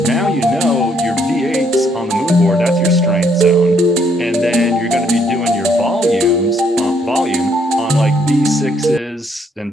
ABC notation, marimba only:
X:1
M:12/8
L:1/8
Q:3/8=107
K:Bb
V:1 name="Marimba"
B g f2 g f2 z c3 a- | a d c2 d c3 F3 d- | d g f2 g f3 B3 g- | g z g2 a g2 z D3 B |]
V:2 name="Marimba"
B,2 z B,2 z C2 z G2 z | F,2 z F,2 z A2 z C2 z | B,2 z B,2 z d2 z F2 z | C2 z C2 z D,2 z A,2 z |]